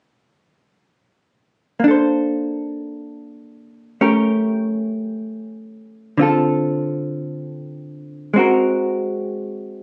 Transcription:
1.80 3.99 A#3 soft
1.84 4.01 D4 soft
1.88 4.02 A4 soft
1.88 4.02 C5 soft
4.01 6.17 A3 soft
4.01 6.17 C#4 soft
4.01 6.17 G4 soft
4.01 6.17 A#4 soft
6.17 8.33 D3 soft
6.17 8.34 C4 soft
6.17 8.35 F4 soft
6.22 8.36 A4 soft
8.34 9.83 G#3 soft
8.34 9.83 C4 soft
8.34 9.83 F#4 soft
8.39 9.83 A#4 soft

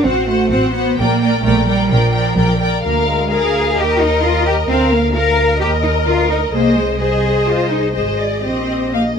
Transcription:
0.04 0.43 A1 medium
0.04 0.28 C4 medium
0.04 0.26 F#4 medium
0.04 0.28 C5 soft
0.04 0.27 F#5 soft
0.28 0.51 A3 medium
0.28 0.50 F#4 soft
0.28 0.51 C5 soft
0.28 0.50 F#5 soft
0.51 0.91 A1 medium
0.51 0.74 C4 medium
0.51 0.74 F#4 soft
0.51 0.75 C5 medium
0.51 0.73 F#5 soft
0.74 0.97 B3 medium
0.74 0.98 F#4 soft
0.74 0.98 C5 soft
0.74 0.97 F#5 medium
0.98 1.37 A#1 medium
0.98 1.45 A#3 medium
0.98 1.20 A#4 medium
0.98 1.21 D5 medium
0.98 1.20 G5 medium
1.21 1.43 A#4 soft
1.21 1.43 D5 soft
1.21 1.43 G5 soft
1.44 1.83 A#1 medium
1.44 1.67 A3 medium
1.44 1.65 A#4 medium
1.44 1.67 D5 medium
1.44 1.66 G5 medium
1.66 1.90 G3 medium
1.66 1.90 A#4 medium
1.66 1.89 D5 soft
1.66 1.89 G5 soft
1.90 2.30 A#1 medium
1.90 2.60 F3 medium
1.90 2.14 A#4 medium
1.90 2.13 D5 medium
1.90 2.12 G5 medium
2.13 2.37 A#4 soft
2.13 2.36 D5 medium
2.13 2.35 G5 soft
2.36 2.76 A#1 medium
2.36 2.59 A#4 medium
2.36 2.60 D5 medium
2.36 2.59 G5 soft
2.60 2.83 A#4 soft
2.60 2.83 D5 medium
2.60 2.83 G5 medium
2.83 3.73 D2 medium
2.83 3.06 A#3 medium
2.83 3.27 A#4 medium
2.83 3.28 A#4 medium
2.83 3.27 F5 medium
3.08 3.30 G#3 medium
3.30 3.77 G#4 medium
3.30 3.74 A#4 medium
3.30 3.76 A#4 medium
3.30 3.76 F5 medium
3.75 4.68 D#2 medium
3.75 4.00 G4 medium
3.75 4.66 A#4 medium
3.75 4.67 A#4 medium
3.75 4.69 D#5 medium
4.01 4.23 D#4 medium
4.23 4.46 F4 medium
4.46 4.54 G4 medium
4.68 5.59 D2 medium
4.68 4.91 C4 medium
4.68 5.14 A#4 medium
4.68 5.13 F5 medium
4.92 5.15 A#3 medium
5.14 5.61 A#4 medium
5.14 5.60 A#4 medium
5.14 5.60 F5 medium
5.60 6.07 D#2 medium
5.60 5.68 G4 medium
5.60 6.52 A#4 medium
5.60 6.52 D#5 medium
5.83 5.91 D#4 medium
6.07 6.54 D2 medium
6.07 6.30 F4 medium
6.31 6.39 D#4 medium
6.53 7.92 C2 medium
6.53 6.77 A#3 medium
6.53 6.99 G#4 medium
6.53 7.00 C5 medium
6.53 6.99 D#5 medium
6.77 7.01 G#3 medium
7.00 7.93 G#4 medium
7.00 7.47 G#4 medium
7.00 7.93 C5 medium
7.00 7.93 D#5 medium
7.47 7.71 F4 medium
7.71 7.95 D#4 medium
7.94 8.43 G#1 soft
7.94 8.43 G#3 medium
7.94 8.42 G#4 soft
7.94 8.18 C5 soft
7.94 8.42 D#5 soft
8.19 8.44 D5 soft
8.43 9.18 A#1 soft
8.43 8.92 C4 medium
8.43 8.91 G4 soft
8.43 8.90 D#5 soft
8.43 8.93 D#5 soft
8.91 9.18 A#3 medium
8.91 9.01 G4 soft
8.91 9.18 D#5 soft
8.91 9.01 F5 medium

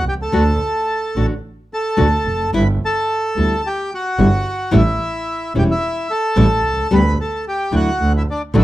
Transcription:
0.06 0.33 C2 soft
0.06 0.14 G4 medium
0.06 0.14 G5 medium
0.22 1.26 A4 medium
0.22 1.26 A5 medium
0.32 0.56 D2 loud
0.32 0.42 D3 medium
0.32 0.42 A3 medium
0.32 0.42 D4 medium
0.32 0.42 F#4 medium
1.16 1.39 A1 medium
1.16 1.33 D3 soft
1.16 1.33 A3 soft
1.16 1.33 D4 medium
1.16 1.33 F#4 medium
1.74 2.51 A4 medium
1.74 2.51 A5 loud
1.97 2.21 D2 medium
1.97 2.06 D3 medium
1.97 2.06 A3 medium
1.97 2.07 D4 medium
1.97 2.07 F#4 medium
2.26 2.53 F1 medium
2.53 2.76 G1 medium
2.53 2.62 G3 medium
2.53 2.62 B3 medium
2.53 2.63 E4 medium
2.53 2.67 B4 medium
2.53 2.68 B5 medium
2.85 3.61 A4 medium
2.85 3.68 A5 medium
3.36 3.59 D2 medium
3.36 3.53 G3 soft
3.36 3.53 B3 soft
3.36 3.54 E4 medium
3.67 3.91 G4 medium
3.67 3.93 G5 medium
3.94 4.71 F#4 medium
3.94 4.77 F#5 medium
4.18 4.41 G1 medium
4.18 4.27 G3 medium
4.18 4.27 B3 medium
4.18 4.28 E4 medium
4.71 4.96 A1 loud
4.71 4.81 E3 medium
4.71 4.81 G3 medium
4.71 4.81 C#4 medium
4.71 4.81 E4 medium
4.77 5.53 E4 medium
4.77 5.53 E5 medium
5.55 5.78 E1 medium
5.55 5.72 E3 medium
5.55 5.72 G3 medium
5.55 5.72 C#4 medium
5.55 5.72 E4 medium
5.55 5.63 G4 medium
5.55 5.64 G5 medium
5.71 6.08 E4 medium
5.71 6.12 E5 medium
6.11 6.88 A4 medium
6.11 6.95 A5 loud
6.36 6.59 A1 loud
6.36 6.45 E3 medium
6.36 6.45 G3 loud
6.36 6.45 C#4 medium
6.36 6.46 E4 loud
6.63 6.89 C2 medium
6.90 7.13 D2 loud
6.90 7.00 D3 medium
6.90 7.00 G3 medium
6.90 7.00 B3 loud
6.90 7.00 G4 medium
6.90 7.18 B4 medium
6.95 7.18 B5 loud
7.21 7.45 A4 medium
7.21 7.45 A5 medium
7.48 7.72 G4 medium
7.48 7.75 G5 medium
7.72 7.95 D2 medium
7.72 7.89 D3 medium
7.72 7.89 F#3 medium
7.72 7.89 A3 soft
7.72 7.89 D4 medium
7.72 7.89 E4 medium
7.72 8.12 F#4 medium
7.76 8.13 F#5 loud
8.00 8.23 D2 medium
8.17 8.22 E4 medium
8.17 8.23 E5 medium
8.30 8.42 D4 medium
8.30 8.42 D5 medium
8.54 8.64 A1 loud
8.54 8.63 D3 medium
8.54 8.64 F#3 medium
8.54 8.64 A3 medium
8.54 8.64 D4 medium
8.54 8.64 E4 medium
8.58 8.64 E5 medium

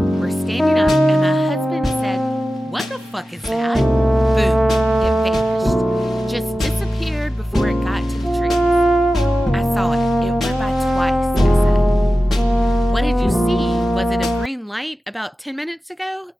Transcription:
0.00 0.84 F#2 medium
0.00 3.74 C#3 soft
0.00 3.72 F#3 soft
0.00 3.73 G#3 soft
0.00 3.74 A#3 soft
0.00 3.75 D#4 soft
0.00 0.12 G#4 soft
0.59 1.56 D#4 medium
0.86 1.79 C#3 medium
0.86 brush sweep soft
0.86 snare soft
0.86 hi-hat pedal soft
1.54 2.80 C4 medium
1.84 3.39 A#2 medium
1.84 brush sweep soft
1.84 snare soft
2.79 brush sweep soft
2.79 snare soft
2.79 hi-hat pedal soft
3.44 3.78 A#3 medium
3.44 muted upright bass stroke soft
3.44 snare soft
3.75 4.98 C2 medium
3.75 5.65 A#2 soft
3.75 5.65 G3 soft
3.75 7.25 A3 medium
3.75 5.65 C4 soft
3.75 5.65 D4 soft
3.75 5.65 D#4 soft
3.75 brush sweep soft
3.75 snare soft
4.69 brush sweep soft
4.69 snare soft
4.69 hi-hat pedal soft
5.03 5.31 D2 soft
5.33 5.63 A#1 medium
5.33 snare soft
5.62 6.56 B1 medium
5.62 7.54 F#3 soft
5.62 7.54 A3 soft
5.62 7.55 B3 soft
5.62 brush sweep soft
5.66 7.56 D#4 soft
5.66 7.56 F4 soft
6.60 7.51 A1 medium
6.60 brush sweep soft
6.60 snare soft
6.60 hi-hat pedal soft
7.53 9.11 A#1 medium
7.53 11.34 G#3 soft
7.53 11.36 A#3 soft
7.53 11.36 C5 soft
7.53 brush sweep soft
7.53 snare soft
7.57 11.37 C#3 soft
7.57 9.14 F4 medium
8.25 9.20 F4 medium
8.50 brush sweep soft
8.50 snare soft
8.50 hi-hat pedal soft
9.14 9.43 G#1 medium
9.14 9.51 C#4 medium
9.14 11.36 D#4 soft
9.14 11.37 F4 soft
9.14 snare soft
9.46 11.33 F1 medium
9.46 10.42 A#3 medium
9.46 brush sweep soft
10.41 11.43 C4 medium
10.41 brush sweep soft
10.41 snare soft
10.41 hi-hat pedal soft
11.34 13.24 F1 medium
11.34 13.28 B2 soft
11.34 13.20 F3 soft
11.34 13.23 G#3 soft
11.34 brush sweep soft
11.34 snare soft
11.38 12.17 G#3 medium
11.38 13.28 D#4 soft
11.38 13.29 F4 medium
12.31 brush sweep soft
12.31 snare soft
12.31 hi-hat pedal soft
12.36 13.01 A#3 medium
13.00 13.29 B3 medium
13.22 14.46 F3 soft
13.22 14.46 G#3 soft
13.27 14.46 A#1 medium
13.27 14.46 A#2 soft
13.27 brush sweep soft
13.31 14.46 A#3 medium
13.31 14.46 D4 soft
13.31 14.46 F4 soft
14.22 brush sweep soft
14.22 snare soft
14.22 hi-hat pedal soft

